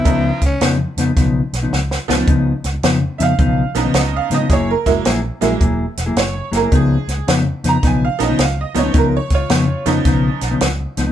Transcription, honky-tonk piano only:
0.05 0.38 F3 medium
0.05 0.38 B3 soft
0.05 0.38 C#4 soft
0.05 0.39 D#4 medium
2.08 2.26 F3 medium
2.08 2.26 B3 medium
2.08 2.26 C#4 medium
2.08 2.26 F4 medium
3.18 3.23 E5 medium
3.23 3.94 F5 loud
3.75 4.46 F3 medium
3.75 4.46 B3 medium
3.75 4.46 C#4 medium
3.75 4.47 D#4 medium
3.98 4.14 D#5 medium
4.16 4.33 F5 medium
4.34 4.51 D#5 loud
4.53 4.70 C#5 loud
4.71 4.99 A#4 medium
4.86 5.04 F#3 medium
4.86 5.04 G#3 medium
4.86 5.04 A#3 medium
4.86 5.04 E4 medium
5.41 5.59 F#3 medium
5.41 5.59 G#3 medium
5.41 5.59 A#3 medium
5.41 5.59 E4 medium
6.19 6.54 C#5 loud
6.56 6.73 A#4 loud
6.75 7.28 G#4 loud
7.69 7.85 A#5 medium
7.87 8.03 G#5 medium
8.05 8.21 F5 medium
8.19 8.36 F3 medium
8.19 8.37 B3 medium
8.19 8.37 C#4 medium
8.19 8.37 D#4 medium
8.23 8.40 D#5 medium
8.42 8.58 F5 medium
8.61 8.77 D#5 medium
8.74 8.92 F3 medium
8.74 8.92 B3 medium
8.74 8.92 C#4 medium
8.74 8.92 D#4 medium
8.79 8.95 C#5 medium
8.98 9.14 A#4 loud
9.17 9.33 C#5 medium
9.34 9.85 F4 medium
9.34 9.87 C#5 medium
9.86 10.57 F3 medium
9.86 10.57 B3 medium
9.86 10.57 C#4 medium
9.86 10.57 D#4 medium

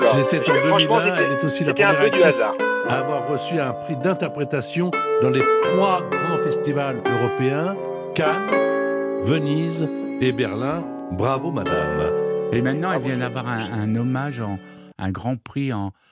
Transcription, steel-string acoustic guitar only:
0.04 0.69 A2 medium
0.04 2.82 G4 medium
0.74 1.39 A2 medium
1.22 2.82 C#4 medium
1.45 2.09 A2 medium
2.14 2.79 A2 medium
2.59 2.80 A3 medium
2.83 3.49 G2 medium
2.83 5.62 D3 medium
2.83 5.38 B3 medium
2.83 4.00 D4 medium
2.83 5.62 F4 medium
3.53 4.19 G2 medium
4.01 5.62 D4 medium
4.23 4.89 G2 medium
4.92 5.59 G2 medium
5.40 5.61 B3 medium
5.63 6.29 D2 medium
5.63 8.49 D3 medium
5.63 7.06 F#3 medium
5.63 7.03 C4 medium
5.63 7.04 F#4 medium
6.34 6.79 E2 medium
6.80 7.04 F#2 medium
7.04 7.72 G2 medium
7.04 8.47 F4 medium
7.75 8.23 F2 medium
8.24 8.50 G2 medium
8.49 9.20 A2 medium
8.49 11.60 E3 medium
8.49 11.61 A3 medium
8.49 9.74 C#4 medium
8.49 11.61 G4 medium
9.24 9.97 A2 medium
9.76 11.60 C#4 medium
10.02 10.76 A2 medium
10.81 11.35 B2 medium
11.35 11.64 C#3 medium
11.63 14.92 D2 medium
11.63 14.92 D3 medium
11.67 14.92 F#3 medium
11.67 14.92 C4 medium
11.67 14.92 F#4 medium

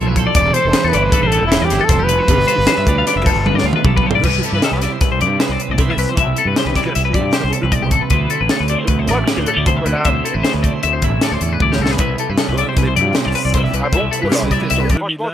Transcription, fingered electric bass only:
0.00 0.26 B1 loud
0.35 0.50 E1 loud
0.65 0.72 E1 medium
0.84 0.92 E2 medium
0.94 1.08 G1 loud
1.23 1.38 A1 loud
1.42 1.57 E1 medium
1.62 1.69 E2 medium
1.71 1.79 G1 medium
1.89 2.19 F1 loud
2.28 2.43 G1 loud
2.58 2.66 G1 loud
2.78 2.85 G2 medium
2.87 3.02 D2 loud
3.16 3.31 F1 medium
3.35 3.50 G1 medium
3.54 3.62 G2 medium
3.63 3.71 D2 loud
3.84 4.14 B1 loud
4.24 4.39 C2 medium
4.52 4.60 G2 medium
4.71 4.86 C2 medium
5.01 5.23 C2 medium
5.21 5.36 G2 medium
5.49 5.56 C2 medium
5.69 5.91 C2 medium
5.97 6.05 C2 medium
6.18 6.32 C2 medium
6.45 6.53 G2 medium
6.65 6.80 C2 medium
6.96 7.16 C2 medium
7.15 7.29 G2 medium
7.44 7.51 C2 medium
7.63 7.92 C2 medium
7.92 7.99 A1 medium
8.11 8.26 D2 medium
8.41 8.48 A1 medium
8.60 8.75 D2 medium
8.88 9.09 D2 medium
9.08 9.23 A1 medium
9.37 9.45 D2 medium
9.57 9.79 D2 medium
9.86 9.93 D2 medium
10.06 10.20 D2 medium
10.35 10.42 A1 medium
10.54 10.69 D2 medium
10.84 11.04 D2 medium
11.03 11.17 A1 medium
11.31 11.39 D2 medium
11.41 11.59 E2 medium
11.61 11.78 D2 medium
11.79 11.97 C2 medium
11.99 12.14 C2 medium
12.29 12.36 G2 medium
12.48 12.63 C2 medium
12.77 12.98 C2 medium
12.96 13.11 G2 medium
13.26 13.33 C2 medium
13.45 13.67 C2 medium
13.73 13.81 C2 medium
13.93 14.08 C2 medium
14.23 14.30 G2 medium
14.42 14.57 C2 medium
14.71 14.92 C2 medium
14.91 14.97 G2 medium

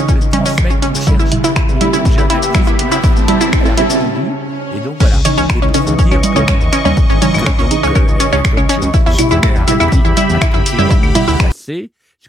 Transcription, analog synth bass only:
0.21 0.29 C#2 medium
0.46 0.54 C#2 medium
0.70 0.78 C#2 medium
0.95 1.03 C#2 medium
1.19 1.28 E2 medium
1.44 1.52 E2 medium
1.69 1.77 E2 medium
1.93 2.01 E2 medium
2.18 2.26 E2 medium
2.42 2.50 E2 medium
2.67 2.75 F#2 medium
2.92 3.00 F#2 medium
3.16 3.24 D2 medium
3.41 3.49 D2 medium
3.65 3.73 E2 medium
3.90 3.98 E2 medium
5.13 5.21 C#2 medium
5.38 5.46 C#2 medium
5.62 5.70 C#2 medium
5.87 5.95 C#2 medium
6.11 6.19 C#2 medium
6.36 6.44 C#2 medium
6.60 6.69 D#2 medium
6.85 6.93 D#2 medium
7.10 7.18 G#1 medium
7.34 7.42 G#1 medium
7.59 7.67 C#2 medium
7.83 7.91 C#2 medium
8.08 8.16 C#2 medium
8.33 8.41 C#2 medium
8.57 8.65 C#2 medium
8.82 8.90 C#2 medium
9.06 9.14 E2 medium
9.31 9.39 E2 medium
9.55 9.64 E2 medium
9.80 9.88 E2 medium
10.05 10.13 E2 medium
10.29 10.37 E2 medium
10.54 10.62 F#2 medium
10.78 10.86 F#2 medium
11.03 11.11 D2 medium
11.28 11.36 D2 medium

